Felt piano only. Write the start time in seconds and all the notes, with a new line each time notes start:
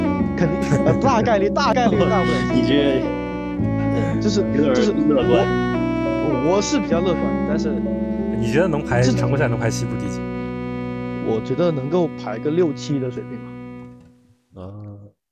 Already playing: B1 F#2 B3 D4 C#5
0.20 C#2
0.50 C#3
0.79 G3 E4 C#5
1.08 G3
1.37 G3 E4 C#5
1.65 C#3
1.94 B1
2.23 B3
2.51 D4
2.78 C#5
3.05 B4
3.32 D4
3.59 A1
3.86 C#4
4.13 E4
4.39 C#5
4.68 E4
4.94 C#4
5.22 B1
5.50 B3
5.77 D4
6.06 C#5
6.33 B4
6.62 D4
6.92 C#2
7.22 G3
7.53 E4
7.86 C#5
8.19 G4
8.53 E4
8.90 B1
8.97 B2
9.04 F#3
9.11 D4
9.18 C#5